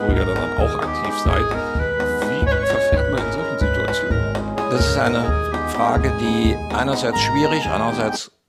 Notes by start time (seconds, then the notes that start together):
Already playing: G#3
0.00 B4
0.06 B5, davul low
0.10 G#1 A#4
0.15 A#5
0.22 davul high
0.33 G#3 B3 D#4 G#4, davul high
0.46 davul high
0.58 D#2 G#4, davul low
0.63 G#5
0.71 davul high
0.82 G#3 B3 D#4 G#4 G5, davul high
0.87 G4
0.94 davul high
1.02 G#3 B3 D#4 G#4, davul high
1.08 G4 G5
1.26 G#1 G#4 G#5, davul low
1.40 davul high
1.51 G#3 B3 D#4 G#4, davul high
1.55 A#4 A#5
1.64 davul high
1.75 D#2, davul low
1.79 B4 B5
1.89 davul high
1.97 G#3 B3 D#4 G#4, davul high
2.20 G#3 B3 D#4 G#4, davul high
2.25 B4 B5
2.33 davul high
2.42 G#1, davul low
2.47 C#5 C#6
2.51 B4 B5
2.58 C#6, davul high
2.63 C#5
2.70 G#3 C#4 E4 G#4 C#6, davul high
2.75 C#5
2.81 davul high
2.92 G#1 B5, davul low
2.97 B4
3.06 davul high
3.16 G#3 C#4 E4 G#4 A#4 A#5, davul high
3.28 davul high
3.38 G#3 C#4 E4 G#4 A#4 A#5
3.61 G#1 B4 B5, davul low
3.75 davul high
3.87 G#3 C#4 E4 G#4 B4 B5, davul high
4.01 davul high
4.10 G#1 A#4 A#5, davul low
4.23 davul high
4.35 G#3 C#4 E4 G#4, davul high
4.48 davul high
4.56 G#3 C#4 E4 G#4 G#5, davul high
4.77 G#1 A#4 A#5, davul low
4.93 davul high
4.97 B4 B5
5.02 G#3 B3 G#4 A#4
5.06 D#4 A#5, davul high
5.24 G#4
5.28 D#2 G#5, davul low
5.41 davul high
5.51 G#3 B3 D#4 G4 G#4 G5, davul high
5.64 davul high
5.73 G#3 B3 D#4 G4 G#4, davul high
5.78 G5
5.87 A#4
5.91 G#4 A#5
5.97 G#1 G#5, davul low
6.23 G#3 B3 D#4 G#4
6.34 davul high
6.44 D#2, davul low
6.69 G#3 B3 D#4 G#4, davul high
6.82 davul high
6.90 G#3 B3 D#4 G#4, davul high
7.13 G#1 A#4 A#5
7.41 G#3 B3 D#4 G#4
7.63 D#2 G#4 G#5
7.87 G#3 B3 D#4 G4 G5
7.92 G#4
8.09 G#3 B3 D#4 G4 G#4 G5